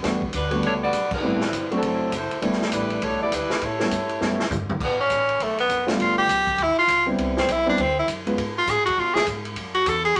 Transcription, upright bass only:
0.04 0.33 E2 medium
0.33 0.62 D2 medium
0.63 0.91 C#2 medium
0.92 1.10 B1 medium
1.11 muted upright bass stroke soft
1.22 1.51 A1 medium
1.52 1.70 G1 medium
1.71 muted upright bass stroke soft
1.82 2.11 F#1 medium
2.12 2.29 F#1 medium
2.31 muted upright bass stroke soft
2.43 2.71 G1 medium
2.72 3.01 A1 medium
3.02 3.13 B1 medium
3.11 3.21 G1 medium
3.22 3.31 E1 medium
3.32 3.49 D2 medium
3.51 muted upright bass stroke soft
3.62 3.90 A2 medium
3.91 4.20 G2 medium
4.20 4.49 F#2 medium
4.50 4.79 G2 medium
4.81 5.09 A2 medium
5.10 5.39 A1 medium
5.40 5.69 B1 medium
5.69 5.98 F#1 medium
5.99 6.27 G1 medium
6.28 6.57 B1 medium
6.58 6.75 D2 medium
6.87 7.17 C#2 medium
7.17 7.47 C2 medium
7.47 7.76 B1 medium
7.77 8.06 D2 medium
8.07 8.36 F#2 medium
8.37 8.66 G#2 medium
8.67 8.77 A2 medium
8.77 8.87 G#2 medium
8.88 8.96 F2 medium
8.97 9.26 B2 medium
9.27 9.55 G#2 medium
9.56 9.85 F#2 medium
9.86 10.14 E2 medium
10.15 10.19 C#2 medium

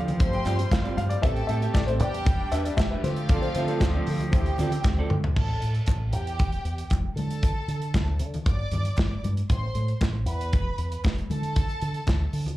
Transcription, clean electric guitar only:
0.07 muted clean electric guitar stroke soft
0.20 muted clean electric guitar stroke soft
0.32 muted clean electric guitar stroke soft
0.45 0.61 C4 medium
0.45 0.58 F4 medium
0.45 0.58 G4 loud
0.45 0.57 D5 loud
0.59 muted clean electric guitar stroke soft
0.71 muted clean electric guitar stroke soft
0.84 0.97 C4 medium
0.84 0.98 F4 medium
0.84 0.98 G4 medium
0.84 0.98 D5 medium
0.98 muted clean electric guitar stroke soft
1.12 muted clean electric guitar stroke soft
1.24 1.40 C4 medium
1.24 1.40 G4 medium
1.24 1.40 A4 medium
1.24 1.40 E5 medium
1.49 1.62 C4 medium
1.49 1.62 G4 medium
1.49 1.62 A4 medium
1.49 1.62 G5 medium
1.63 1.75 C4 medium
1.63 1.75 G4 medium
1.63 1.75 A4 medium
1.63 1.75 E5 medium
1.76 muted clean electric guitar stroke soft
1.89 2.01 C4 medium
1.89 2.00 G4 medium
1.89 2.02 A4 medium
1.89 2.01 E5 medium
2.01 muted clean electric guitar stroke soft
2.15 muted clean electric guitar stroke soft
2.28 muted clean electric guitar stroke soft
2.40 muted clean electric guitar stroke soft
2.54 2.69 D4 medium
2.54 2.66 G4 medium
2.54 2.65 B4 medium
2.54 2.65 E5 medium
2.66 muted clean electric guitar stroke soft
2.79 muted clean electric guitar stroke soft
2.92 3.04 D4 medium
2.92 3.04 G4 medium
2.92 3.04 B4 medium
2.92 3.05 E5 medium
3.04 muted clean electric guitar stroke soft
3.18 muted clean electric guitar stroke soft
3.31 3.46 C4 medium
3.31 3.46 F4 medium
3.31 3.47 A4 medium
3.31 3.47 D5 medium
3.57 3.69 C4 medium
3.57 3.69 F4 medium
3.57 3.69 A4 medium
3.57 3.69 E5 medium
3.69 3.81 C4 medium
3.69 3.82 F4 medium
3.69 3.82 A4 medium
3.69 3.81 D5 medium
3.95 4.08 C4 medium
3.95 4.08 F4 medium
3.95 4.08 A4 medium
3.95 4.09 D5 medium
4.09 muted clean electric guitar stroke soft
4.22 muted clean electric guitar stroke soft
4.34 muted clean electric guitar stroke soft
4.47 muted clean electric guitar stroke medium
4.59 4.75 C4 medium
4.59 4.73 F4 medium
4.59 4.73 A4 medium
4.59 4.72 D5 medium
4.73 muted clean electric guitar stroke soft
4.86 muted clean electric guitar stroke soft
4.99 5.10 C4 medium
4.99 5.11 F4 medium
4.99 5.11 A4 medium
4.99 5.11 D5 medium
5.12 muted clean electric guitar stroke soft
5.24 muted clean electric guitar stroke medium

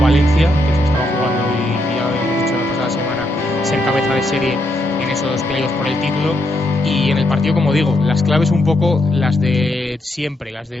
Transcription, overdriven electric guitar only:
0.00 0.12 D3 medium
0.00 0.13 G3 medium
0.00 0.13 B3 medium
0.00 0.13 D4 medium
0.13 0.92 D3 medium
0.13 0.55 G3 medium
0.13 0.53 B3 medium
0.13 0.52 D4 medium
0.53 0.95 G3 medium
0.53 0.92 B3 medium
0.53 0.92 D4 medium
0.94 1.79 A2 loud
0.94 1.75 E3 loud
0.94 1.36 G3 loud
0.94 1.35 C#4 loud
0.94 1.34 E4 loud
1.34 1.76 G3 medium
1.34 1.76 C#4 medium
1.34 1.77 E4 medium
1.75 2.55 E3 medium
1.75 2.17 G3 medium
1.75 2.16 C#4 loud
1.75 2.15 E4 loud
2.16 2.56 G3 medium
2.16 2.56 C#4 medium
2.16 2.56 E4 medium
2.56 3.37 E3 medium
2.56 2.98 G3 medium
2.56 2.97 C#4 medium
2.56 2.96 E4 medium
2.97 3.37 G3 medium
2.97 3.38 C#4 medium
2.97 3.38 E4 medium
3.37 4.19 A2 loud
3.37 4.17 E3 loud
3.37 3.79 G3 loud
3.37 3.78 C#4 loud
3.37 3.77 E4 loud
3.78 4.18 G3 medium
3.78 4.19 C#4 medium
3.78 4.19 E4 medium
4.19 4.99 E3 medium
4.19 4.60 G3 medium
4.19 4.59 C#4 medium
4.19 4.58 E4 medium
4.59 4.99 G3 medium
4.59 5.00 C#4 medium
4.59 5.00 E4 medium
5.00 5.79 E3 medium
5.00 5.41 G3 medium
5.00 5.40 C#4 medium
5.00 5.39 E4 medium
5.40 5.80 G3 medium
5.40 5.79 C#4 medium
5.40 5.79 E4 medium
5.81 9.62 G2 loud
5.81 9.63 D3 loud
5.81 9.64 G3 loud
5.81 9.65 B3 loud
5.81 9.66 D4 loud

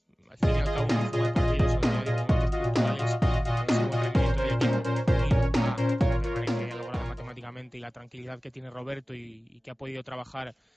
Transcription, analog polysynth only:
0.43 0.58 F4 loud
0.43 0.58 G#4 loud
0.43 0.58 D#5 loud
0.66 0.82 F4 medium
0.66 0.82 G#4 medium
0.66 0.82 D#5 medium
0.89 1.05 F4 medium
0.89 1.05 G#4 medium
0.89 1.05 D#5 medium
1.13 1.28 F4 medium
1.13 1.28 G#4 medium
1.13 1.28 D#5 medium
1.36 1.51 F4 loud
1.36 1.51 G#4 loud
1.36 1.51 D#5 loud
1.59 1.75 F4 medium
1.59 1.75 G#4 medium
1.59 1.75 D#5 medium
1.82 1.98 F4 medium
1.82 1.98 G#4 medium
1.82 1.98 D#5 loud
2.06 2.21 F4 medium
2.06 2.21 G#4 medium
2.06 2.21 D#5 loud
2.29 2.44 F4 loud
2.29 2.44 F#4 loud
2.29 2.44 D#5 loud
2.52 2.68 F4 medium
2.52 2.68 F#4 medium
2.52 2.68 D#5 medium
2.75 2.91 F4 medium
2.75 2.91 F#4 medium
2.75 2.91 D#5 medium
2.99 3.14 F4 medium
2.99 3.14 F#4 medium
2.99 3.14 D#5 loud
3.22 3.38 F4 loud
3.22 3.37 F#4 loud
3.22 3.38 D#5 loud
3.45 3.61 F4 medium
3.45 3.61 F#4 medium
3.45 3.61 D#5 loud
3.68 3.84 F4 medium
3.68 3.84 F#4 medium
3.68 3.84 D#5 medium
3.92 4.07 F4 medium
3.92 4.07 F#4 medium
3.92 4.07 D#5 loud
4.15 4.30 C#4 loud
4.15 4.30 A#4 loud
4.15 4.30 C5 loud
4.38 4.54 C#4 medium
4.38 4.54 A#4 medium
4.38 4.54 C5 loud
4.61 4.77 C#4 medium
4.61 4.77 A#4 medium
4.61 4.77 C5 medium
4.85 5.00 C#4 medium
4.85 5.00 A#4 medium
4.85 5.00 C5 medium
5.08 5.23 C#4 loud
5.08 5.24 A#4 loud
5.08 5.23 C5 loud
5.31 5.47 C#4 medium
5.31 5.47 A#4 medium
5.31 5.47 C#5 medium
5.54 5.70 C#4 medium
5.54 5.70 A#4 medium
5.54 5.70 C#5 loud
5.78 5.93 C#4 medium
5.78 5.93 A#4 medium
5.78 5.93 C5 loud
6.01 6.16 F4 loud
6.01 6.16 A#4 loud
6.01 6.16 C#5 loud
6.24 6.40 F4 medium
6.24 6.40 A#4 medium
6.24 6.40 C#5 medium
6.47 6.63 F4 medium
6.47 6.63 A#4 medium
6.47 6.63 C#5 medium
6.71 6.86 F4 medium
6.71 6.86 A#4 medium
6.71 6.86 C5 medium
6.94 7.10 F4 loud
6.94 7.10 A#4 loud
6.94 7.10 C#5 loud
7.17 7.33 F4 medium
7.17 7.33 A#4 medium
7.17 7.33 D#5 medium
7.40 7.56 F4 medium
7.40 7.56 A#4 medium
7.40 7.56 C#5 loud
7.64 7.79 F4 medium
7.64 7.79 A#4 medium
7.64 7.79 C#5 loud

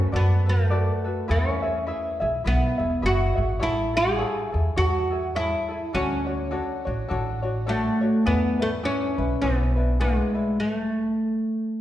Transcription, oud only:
0.00 0.16 C#4 medium
0.16 0.49 B3 medium
0.49 1.31 A3 medium
1.31 2.18 C#4 medium
2.47 3.06 B3 medium
3.06 3.62 F#4 medium
3.63 3.94 E4 medium
3.97 4.77 G#4 medium
4.78 5.36 F#4 medium
5.36 5.94 E4 medium
5.95 7.73 C#4 medium
7.69 8.26 A3 medium
8.27 8.61 B3 medium
8.62 8.68 A3 medium
8.85 9.44 C#4 medium
9.42 9.96 B3 medium
10.01 10.59 G#3 medium
10.60 11.80 A3 medium

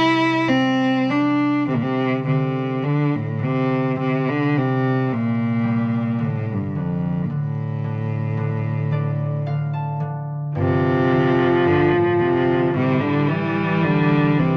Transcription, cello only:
0.00 0.50 E4 loud
0.48 1.11 C4 medium
1.10 1.67 D4 medium
1.67 1.76 C3 medium
1.75 1.84 A#2 medium
1.83 2.25 C3 medium
2.26 2.86 C3 medium
2.84 3.17 D3 medium
3.15 3.45 A2 medium
3.43 3.98 C3 medium
3.99 4.30 C3 medium
4.29 4.59 D3 medium
4.58 5.14 C3 medium
5.13 6.26 A#2 medium
6.25 6.54 A2 medium
6.52 6.80 G2 medium
6.78 7.27 F2 medium
7.25 7.33 A#2 soft
7.32 10.02 A2 medium
10.59 11.68 C3 medium
11.67 11.94 D3 medium
11.93 12.23 A2 medium
12.21 12.74 C3 medium
12.74 13.02 C3 medium
13.01 13.30 D3 medium
13.28 13.85 E3 medium
13.84 14.40 D3 medium
14.38 14.56 C3 medium

